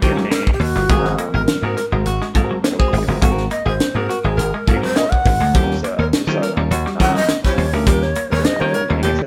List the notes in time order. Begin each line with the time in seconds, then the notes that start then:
0.02 D#3 G3 C#4 F4 G4 A#4, muted clean electric guitar stroke, kick, closed hi-hat
0.17 F#3, snare
0.31 A#3 A#4, snare, closed hi-hat
0.47 muted clean electric guitar stroke, kick
0.53 G4
0.60 D#2 F#4, open hi-hat
0.76 G1 G3, snare
0.89 G#1 G#3 C4 F#4 G#4 A#4, kick, closed hi-hat
1.05 snare
1.18 A#3 A#4, closed hi-hat
1.34 G#1 A#4, muted clean electric guitar stroke
1.47 muted slap bass stroke, snare, closed hi-hat
1.62 G#2 G#3 A#3 C4 F#4 G#4 A#4
1.77 A#4, muted clean electric guitar stroke, snare, closed hi-hat
1.92 G#1 G#3 C4 F#4 A#4
2.06 G#1 F#4, closed hi-hat
2.21 G#3, snare
2.34 G#2 G#3 C4 F#4 A#4, muted clean electric guitar stroke, kick, closed hi-hat
2.51 F#3
2.64 A#3, snare, closed hi-hat
2.79 G#3 C4 F#4 G#4 C5, muted clean electric guitar stroke, kick
2.93 G#1, open hi-hat
3.08 G1 G#3 C4 F#4 A#4
3.22 G#1 G#3 C4 F#4 A#4, kick, closed hi-hat
3.38 snare
3.51 A#3 D#5, closed hi-hat
3.65 G#1 G#4 C5, muted clean electric guitar stroke
3.80 muted slap bass stroke, snare, closed hi-hat
3.95 G#2 G#3 A#3 C4 F#4 G#4 A#4
4.09 F#4, muted clean electric guitar stroke, closed hi-hat
4.24 G#1 G#3 C4 F#4 G#4 A#4
4.37 G#1 A#4, closed hi-hat
4.54 G#3 A#4
4.67 G#2 G#3 C4 F#4 A#4, muted clean electric guitar stroke, kick, closed hi-hat
4.83 F#3 C5, snare
4.96 A#3 D#5, snare, closed hi-hat
5.11 F#5, muted clean electric guitar stroke, kick
5.26 G#1, kick, open hi-hat
5.40 D2 G#3
5.54 D#2 G3 C#4 F4 G4 A#4, kick, closed hi-hat
5.71 snare
5.84 A#3, closed hi-hat
5.99 D#2 A#4, muted clean electric guitar stroke
6.12 muted slap bass stroke, snare, closed hi-hat
6.27 D#3 G3 A#3 C#4 F4 G4 A#4
6.42 A#4, muted clean electric guitar stroke, snare, closed hi-hat
6.56 D#2 G3 C#4 F4 A#4
6.71 D#2 F#4, closed hi-hat
6.86 G3, snare
6.99 D#3 G3 C#4 F4 A#4 F#5, muted clean electric guitar stroke, kick, closed hi-hat
7.15 F#3 D#5
7.28 A#3, snare, closed hi-hat
7.44 G3 C#4 F4 G4 C5 C#5, muted clean electric guitar stroke, kick
7.58 D#2, open hi-hat
7.73 D2 G3 C#4 F4 A#4
7.87 D#2 G3 C#4 F4 G4 A#4, kick, closed hi-hat
8.02 C#5, snare
8.15 A#3, closed hi-hat
8.31 D#2 A#4 C#5, muted clean electric guitar stroke
8.44 D#5, muted slap bass stroke, snare, closed hi-hat
8.60 D#3 G3 A#3 C#4 F4 G4 A#4 C#5
8.74 A#4, muted clean electric guitar stroke, closed hi-hat
8.89 D#2 G3 C#4 F4 A#4
9.03 D#2 G4, closed hi-hat
9.19 G3